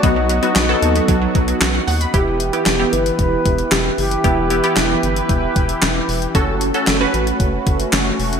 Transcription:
<<
  \new Staff \with { instrumentName = "Soft synth lead" } { \time 4/4 \key e \dorian \tempo 4 = 114 dis''2. r4 | g'4. b'8 b'4 g'8 g'8~ | g'4. r2 r8 | r1 | }
  \new Staff \with { instrumentName = "Analog polysynth" } { \time 4/4 \key e \dorian <fis b dis' fis'>8. <fis b dis' fis'>8 <fis b dis' a'>4.~ <fis b dis' a'>16 r4 | <b e' g'>8. <b e' g'>8 <b e' g'>4.~ <b e' g'>16 r4 | <b e' g'>8 <b e' g'>16 <b e' g'>4.~ <b e' g'>16 r4. | <cis' fis' a'>8. <cis' fis' a'>8 <cis' fis' b'>4.~ <cis' fis' b'>16 r4 | }
  \new Staff \with { instrumentName = "Analog synth pad" } { \time 4/4 \key e \dorian <b dis' fis'>1 | <e e' g' b'>1~ | <e e' g' b'>1 | <a cis' fis'>1 | }
  \new Staff \with { instrumentName = "Synth pluck" } { \clef bass \time 4/4 \key e \dorian fis16 fis16 fis16 fis16 r16 fis''16 dis'16 b16 fis16 fis16 fis16 fis16 fis'16 fis''16 fis''16 b''16 | r1 | r1 | r1 | }
  \new Staff \with { instrumentName = "Analog synth bass" } { \clef bass \time 4/4 \key e \dorian b,,4 b,,8 dis,8 b,,8 b,,8 b,,8 dis,8 | e,,4 e,,8 g,,8 e,,8 e,,8 e,,8 fis,,8 | e,,4 e,,8 g,,8 e,,8 e,,8 e,,8 e,,8 | fis,,4 fis,,8 a,,8 fis,,8 fis,,8 fis,,8 e,,8 | }
  \new DrumStaff \with { instrumentName = "Drums" } \drummode { \time 4/4 <hh bd>8 hh16 hh16 <hc hh sn>8 hh16 hh16 <hh bd>8 <hh bd>16 hh16 <hc hh sn>8 hho16 hh16 | <hh bd>8 hh16 hh16 <hc hh sn>8 hh16 hh16 <hh bd>8 <hh bd>16 hh16 <hc hh sn>8 hho16 hh16 | <hh bd>8 hh16 hh16 <hc hh sn>8 hh16 hh16 <hh bd>8 <hh bd>16 hh16 <hc hh sn>8 hho16 hh16 | <hh bd>8 hh16 hh16 <hc hh sn>8 hh16 hh16 <hh bd>8 <hh bd>16 hh16 <hc hh sn>8 hho16 hh16 | }
>>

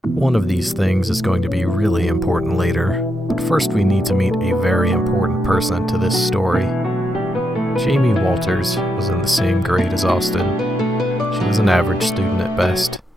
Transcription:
<<
  \new Staff \with { instrumentName = "Nylon-string guitar" } { \time 4/4 \key e \dorian \tempo 4 = 148 <e e'>8. <fis fis'>8. <g g'>8 <b b'>8 <a a'>8 <b b'>8 <cis' cis''>8 | <e e'>8. <fis fis'>8. <g g'>4. <e e'>8 r8 | <e e'>8. <fis fis'>8. <g g'>8 <b b'>8 <a a'>8 <b b'>8 <d' d''>8 | <fis fis'>8. <g g'>8. <a a'>4. <fis fis'>8 r8 |
<e e'>8. <fis fis'>8. <g g'>8 <b b'>8 <a a'>8 <b b'>8 <cis' cis''>8 | <e e'>8. <fis fis'>8. <g g'>4. <e e'>8 r8 | <e e'>8. <fis fis'>8. <g g'>8 <b b'>8 <a a'>8 <b b'>8 <d' d''>8 | <fis fis'>8. <g g'>8. <a a'>4. <fis fis'>8 r8 | }
  \new Staff \with { instrumentName = "Ambient pad" } { \time 4/4 \key e \dorian << { <e e'>1~ | <e e'>1 | <a d'>1~ | <a d'>1 |
<e e'>1~ | <e e'>1 | <a d'>1~ | <a d'>1 | } \\ { b,1~ | b,1~ | b,1~ | b,1~ |
b,1~ | b,1 | b,1~ | b,1 | } >> }
  \new Staff \with { instrumentName = "Grand piano" } { \clef bass \time 4/4 \key e \dorian <b, e e'>1~ | <b, e e'>1 | <b, a d'>1~ | <b, a d'>1 |
<b, e e'>1~ | <b, e e'>1 | <b, a d'>1~ | <b, a d'>1 | }
>>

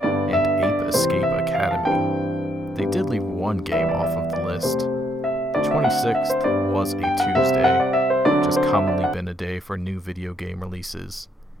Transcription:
<<
  \new Staff \with { instrumentName = "Grand piano" } { \time 6/8 \key c \major \tempo 4. = 66 d''8 e''8 d''8 c''8 e''8 f''16 a''16 | g''2~ g''8 r8 | \key d \mixolydian e''16 d''16 e''8 d''8 c''4 e''8 | d''16 e''16 fis''8 e''16 c''16 d''4 g''16 fis''16 |
e''8 fis''16 d''16 e''16 c''16 d''8 c''16 e''16 d''16 fis''16 | }
  \new Staff \with { instrumentName = "Grand piano" } { \time 6/8 \key c \major <g, d b g'>4. <c e c' g'>4. | <g, e c' g'>4. <g, g b g'>4. | \key d \mixolydian <e, g b g'>4. <c a c' g'>4. | <d a c' fis'>4. <g, g b g'>4. |
<c g c' g'>4. <d fis c' d'>4. | }
>>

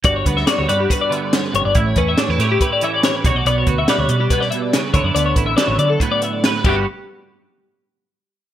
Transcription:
<<
  \new Staff \with { instrumentName = "Clean electric guitar" } { \time 4/4 \key g \lydian \tempo 4 = 141 d''16 cis''16 b'16 e''16 d''16 cis''16 d''16 g'16 b'16 d''16 e''16 d''16 cis''16 b'16 cis''16 d''16 | e''16 cis''16 b'16 e''16 cis''16 b'16 cis''16 g'16 b'16 d''16 e''16 d''16 cis''16 b'16 cis''16 d''16 | d''16 cis''16 b'16 e''16 d''16 cis''16 d''16 g'16 b'16 d''16 e''16 d''16 cis''16 b'16 cis''16 d''16 | d''16 cis''16 b'16 e''16 d''16 cis''16 d''16 a'16 b'16 d''16 e''16 d''16 cis''16 b'16 g'8 |
r1 | }
  \new Staff \with { instrumentName = "Clean electric guitar" } { \time 4/4 \key g \lydian << { fis'8 b8 fis'8 b'4 b4. | e'8 cis'8 d'16 e'16 g'4 cis'4 fis'8 | b8 fis'8 b'4 b4. e'8 | b8 e'8 a'4 b4 b'8 <g b fis' b'>8 |
r1 | } \\ { g,4. g4 d4 g,8 | a,4. a4 e4 b,8~ | b,4 g4 b,8 b,8 cis8 d8~ | d4 fis4 a,4. g,8 |
r1 | } >> }
  \new Staff \with { instrumentName = "Fingered electric bass" } { \clef bass \time 4/4 \key g \lydian g,,8 d,8 r16 d,16 g,8 r4. g,,16 g,,16 | a,,8 e,8 r16 e,16 a,8 r4. b,,16 b,,16 | b,,8 d,8 r16 d,16 b,8 r4. d,16 fis,16 | d,8 a,,8 r16 a,,16 d8 r4. g,,8 |
r1 | }
  \new DrumStaff \with { instrumentName = "Drums" } \drummode { \time 4/4 <hh bd>8 <hh bd>16 sn16 <hh sn>8 hh8 <hh bd>8 hh8 <hh sn>16 sn16 hh8 | <hh bd>8 <hh bd>8 <hh sn>16 sn16 <hh sn>8 <hh bd>8 hh8 <hh sn>8 <hh bd>8 | hh8 <hh bd>8 <hh sn>8 hh8 <hh bd>16 sn16 hh8 <hh sn>8 <hh bd>8 | hh8 <hh bd>8 <hh sn>8 hh8 <hh bd>8 hh8 <hh sn>16 sn16 <cymc bd>8 |
r4 r4 r4 r4 | }
>>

